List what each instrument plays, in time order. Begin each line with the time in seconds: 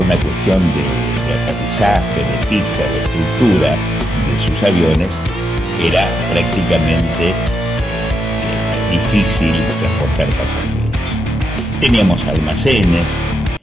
Already playing: picked electric bass A1, distorted electric guitar C3 G3 C4, string section C4 G4 D5 E5
0.21 picked electric bass A#1, distorted electric guitar A#2 F3 A#3, string section A#3 F4 C5, kick, china, crash
0.53 picked electric bass G2, kick
0.85 picked electric bass A#1, distorted electric guitar A#2 F3 A#3, china
1.16 picked electric bass A#1, distorted electric guitar A#2 F3 A#3, lead electric guitar A#4 D5
1.47 picked electric bass A#1, distorted electric guitar A#2 F3 A#3, lead electric guitar D5 F5, snare, china
1.79 picked electric bass A#1, lead electric guitar A#4 E5
1.95 kick
2.10 picked electric bass A#1, distorted electric guitar A#2 F3 A#3, china
2.41 picked electric bass A1, distorted electric guitar A2 E3 A3, string section A3 E4 A4, lead electric guitar A4 D5, kick, crash
2.73 picked electric bass A1, distorted electric guitar A2 E3 A3, lead electric guitar A4 D5, china
3.05 picked electric bass A1, lead electric guitar A4 C5, kick
3.37 picked electric bass A1, distorted electric guitar A2 E3 A3, china
3.68 distorted electric guitar A2 E3 A3
3.99 picked electric bass G1, distorted electric guitar A2 E3 A3, snare, china
4.31 picked electric bass A1
4.47 kick
4.62 picked electric bass A2, distorted electric guitar A2 E3 A3, china
4.94 picked electric bass E2, distorted electric guitar A2 E3 A3, kick
5.25 picked electric bass A#1, distorted electric guitar A#2 F3 A#3, string section A#3 F4 D5, lead electric guitar F4 A#4, kick, china, crash
5.57 picked electric bass G2, kick
5.88 picked electric bass A#1, distorted electric guitar A#2 F3 A#3, lead electric guitar A#4 D5, china
6.19 picked electric bass A#1, distorted electric guitar A#2 F3 A#3, lead electric guitar D5 F5
6.50 picked electric bass A#1, distorted electric guitar A#2 F3 A#3, snare, china
6.82 picked electric bass A#1, lead electric guitar C#5
6.87 lead electric guitar E5
7.00 kick
7.14 picked electric bass A#1, distorted electric guitar A#2 F3 A#3, lead electric guitar A#4 E5, china
7.47 distorted electric guitar A#2 F3 A#3, lead electric guitar A#4 D5, kick
7.78 picked electric bass A1, distorted electric guitar A2 E3 A3, string section E3 E4 E5 A5, lead electric guitar A4 C#5, kick, china
8.10 picked electric bass A1, lead electric guitar C#5 E5, kick
8.42 picked electric bass A1, distorted electric guitar A2 E3 A3, china
8.73 distorted electric guitar A2 E3 A3, lead electric guitar A#4 D5
9.05 picked electric bass G1, distorted electric guitar A2 E3 A3, lead electric guitar A4 C#5, high tom
9.36 picked electric bass A1, kick
9.67 picked electric bass A2, distorted electric guitar A2 E3 A3, snare
9.84 mid tom
9.99 picked electric bass C#2, distorted electric guitar A2 E3 A3, floor tom
10.16 kick
10.30 picked electric bass D1, distorted electric guitar D2 A2 D3, string section D3 A3 E4 F4, kick, china
10.63 picked electric bass D1, distorted electric guitar D2 A2
10.94 picked electric bass F1, distorted electric guitar F2 C3, kick, china
11.11 picked electric bass D1, distorted electric guitar D2 A2
11.26 picked electric bass D1, distorted electric guitar D2 A2
11.41 picked electric bass G#1, distorted electric guitar G#2 D#3, kick
11.57 picked electric bass D1, distorted electric guitar D2 A2, snare, china
11.73 picked electric bass D1, distorted electric guitar D2 A2
11.88 picked electric bass A#1, distorted electric guitar A#2 F3, kick
12.04 picked electric bass D1, distorted electric guitar D2 A2
12.20 picked electric bass D1, distorted electric guitar D2 A2, china
12.36 picked electric bass G#1, distorted electric guitar G#2 D#3, kick
12.51 picked electric bass D1, distorted electric guitar D2 A2
12.67 picked electric bass D1, distorted electric guitar D2 A2
12.83 picked electric bass D1, distorted electric guitar D2 A2 D3, kick, china
13.30 picked electric bass D1, distorted electric guitar D2 A2
13.46 picked electric bass D#1, distorted electric guitar D#2 A#2, kick, china